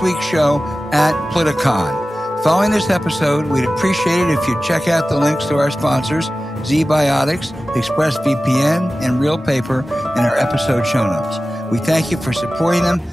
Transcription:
Already playing: cello A2, santur A4 B4 C#5
0.98 santur B4
1.11 santur C#5
1.57 santur B4
1.69 santur A4
1.79 cello A2, santur A4
1.86 santur A4
1.95 santur A4
2.02 santur A4
2.10 santur A4
2.17 santur A4
2.26 santur A4
2.31 santur A4
2.38 santur A4
2.47 santur A4
2.54 santur A4
2.63 santur A4
2.70 santur A4
2.79 santur A4
3.50 santur A4
3.66 santur B4
3.82 santur C#5
3.99 santur B4
4.20 santur C#5
4.36 santur D5
4.59 cello A2
4.99 santur E5
5.21 santur A4
7.41 cello A2
7.68 santur C#5
7.89 santur D5
8.15 santur E5
8.26 santur D5
8.55 santur C#5
9.90 santur D5
10.05 santur E5
10.18 santur G#5
10.24 cello A2
10.38 santur F#5
10.53 santur E5
10.80 santur D5
11.00 santur C#5
12.36 santur D5
12.51 santur E5
12.67 santur C#5
12.80 santur D5

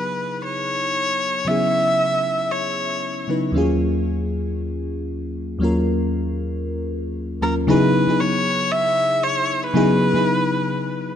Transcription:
Already playing: fm electric piano C#3 F#3 B3 D#4 E4 G#4, erhu B4
0.44 erhu C#5
1.45 fm electric piano C#3 F#3 B3 C#4, erhu E5
1.50 fm electric piano E4 G#4
2.51 erhu C#5
3.27 fm electric piano C#3 F#3 B3 D#4 E4 B4
3.52 fm electric piano D#2 F3 A#3 C#4
3.57 fm electric piano F#3 F4 G#4
5.59 fm electric piano D#2 F#3 A#3 C#4
5.63 fm electric piano F4 A#4
7.41 fm electric piano D#2 F#3 A#3 C#4 F4 A#4, erhu A#4
7.67 fm electric piano C#3 F#3 B3 D#4 E4 G#4, erhu B4
8.07 fm electric piano C#3 F#3 B3 D#4 E4 G#4
8.20 erhu C#5
8.72 erhu E5
9.24 erhu C#5
9.64 erhu B4
9.74 fm electric piano C#3 F#3 B3 D#4 E4 G#4
10.14 fm electric piano C#3 F#3 B3 D#4 E4 G#4

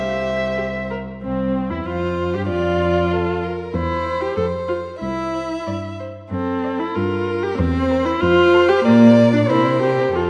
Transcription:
Already playing: cello C2, viola G4, violin C5 E5
0.57 viola G4
0.91 viola A#4
1.23 cello C2, viola C4, violin C4
1.71 cello E2, viola E4, violin E4
1.86 cello F2, violin F4 C5, viola F4
2.34 cello G2, violin G4, viola G4
2.49 cello F2, viola F4, violin F4 D5
3.12 violin A4
3.43 violin A#4
3.74 cello E2, viola E4, violin C5
4.05 violin C5
4.21 viola G4
4.37 cello F2, viola A4, violin C5
4.68 viola F4, violin C5
5.01 cello C2, viola E4, violin E5
5.34 violin C5
5.66 cello G2, violin D5
5.99 violin C5
6.31 cello F#2, viola C4, violin A4
6.64 violin D5
6.80 viola E4
6.95 cello G2, viola F4, violin A#4
7.28 violin A#4
7.43 viola G4
7.58 cello E2, viola C4, violin C5
7.91 violin A#4
8.05 viola E4
8.21 cello F2, viola F4, violin C5
8.54 violin A4
8.69 viola G4
8.85 cello A#2, viola A#3, violin D5
9.33 viola D4
9.49 cello C3, viola E4, violin A#4 C5
9.82 viola G4
10.15 cello F2, viola F4, violin A4

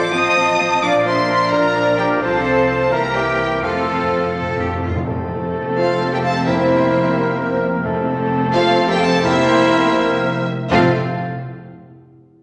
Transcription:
Already playing: french horn section F3 F4, cello section A4, clarinet C5, trumpet section C5, violin section D5 D6, flute section F5
0.13 double bass section A1, viola section F3 C4, bassoon F3, cello section C4, clarinet C5, cor anglais D#5, violin section D#5 D#6, flute section A5
0.36 viola section F3 C4
0.59 viola section F3 C4
0.82 double bass section A#1, viola section F3 D4, bassoon F3, cello section D4, french horn section D4, trumpet section A#4, violin section D5 D6, cor anglais D5, clarinet D5, flute section F5
1.05 viola section F3 D4, violin section C5 C6, cor anglais C5, flute section E5
1.28 viola section F3 D4
1.51 double bass section A#1, viola section F3 D4, bassoon F3, violin section A#4 A#5, cor anglais A#4, clarinet D5, flute section D5
1.74 viola section F3 D4
1.98 viola section F3 D4, violin section G4 G5, cor anglais G4, flute section A#4
2.21 double bass section C2, viola section F3 C4, bassoon F3, french horn section F3 C4, cello section F4, violin section A4 A5, cor anglais A4, trumpet section C5, flute section C5, clarinet C5
2.45 cello section A4
2.69 cello section F4
2.90 double bass section C2, french horn section E3 C4, viola section E3 A#3, bassoon E3, cello section G4, trumpet section A#4, violin section A#4 A#5, clarinet A#4, cor anglais A#4, flute section E5
3.15 violin section G4 G5, cor anglais G4, flute section A#4
3.61 timpani F2, double bass section F2, french horn section F3 C4, viola section F3 A3, bassoon F3, violin section F4 F5, cor anglais F4, flute section A4, clarinet A4, trumpet section A4, cello section A4
3.70 timpani F2
3.78 timpani F2
3.85 timpani F2
3.93 timpani F2
4.01 timpani F2
4.09 timpani F2
4.17 timpani F2
4.25 timpani F2
4.33 timpani F2, cello section A4
4.41 timpani F2
4.49 timpani F2
4.57 timpani F2, cello section G4
4.64 timpani F2
4.72 timpani F2
4.80 timpani F2
4.84 timpani F2, cello section F4
4.95 timpani F2
5.05 double bass section F1, cello section F2, timpani F2, bassoon C3, french horn section A3 C4, viola section A3 C4, cor anglais A4
5.76 clarinet F4, violin section A4 F5, flute section C5
6.11 clarinet G4, violin section A#4 G5, flute section E5
6.23 clarinet A4, violin section C5 A5, flute section F5
6.45 timpani F2, french horn section A#3, viola section A#3, clarinet E4, violin section G4 E5, cor anglais A#4, flute section C5
7.84 double bass section F1, timpani F2, cello section F2, bassoon C3, viola section A3 C4, french horn section A3 C4, cor anglais A4
8.52 clarinet F4, violin section A4 F5, flute section C5
8.87 clarinet G4, violin section A#4 G5, flute section E5
9.00 clarinet A4, violin section C5 A5, flute section F5
9.23 timpani F2, french horn section A#3, viola section A#3, clarinet E4, violin section G4 E5, cor anglais A#4, flute section C5
10.70 double bass section F1, timpani F2, cello section F2, bassoon C3, french horn section A3 C4, viola section A3 C4, violin section F4 F5, clarinet F4, cor anglais A4, flute section F5

